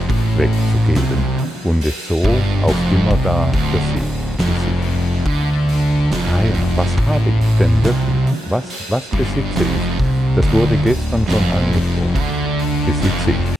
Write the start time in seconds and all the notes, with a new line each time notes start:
0.09 A1 A2, kick, open hi-hat
0.53 open hi-hat
0.95 C2 C3, snare, open hi-hat
1.39 open hi-hat
1.81 open hi-hat
2.24 G1 G2, kick, open hi-hat
2.67 F1 F2, snare, open hi-hat
3.10 C2 C3, kick, open hi-hat
3.53 D1 D2, kick, open hi-hat
3.96 D1 D2, open hi-hat
4.39 F1 F2, snare, open hi-hat
4.82 open hi-hat
5.25 D2 D3, kick, open hi-hat
5.69 open hi-hat
6.11 F1 F2, snare, open hi-hat
6.55 open hi-hat
6.97 A1 A2, kick, open hi-hat
7.41 open hi-hat
7.83 C2 C3, snare, open hi-hat
8.27 open hi-hat
8.70 open hi-hat
9.13 G1 G2, kick, open hi-hat
9.55 F1 F2, snare, open hi-hat
9.99 C2 C3, kick, open hi-hat
10.42 D1 D2, kick, open hi-hat
10.85 D1 D2, open hi-hat
11.28 F1 F2, snare, open hi-hat
11.73 open hi-hat
12.15 D2 D3, kick, open hi-hat
12.59 open hi-hat
13.00 F1 F2, snare, open hi-hat
13.46 open hi-hat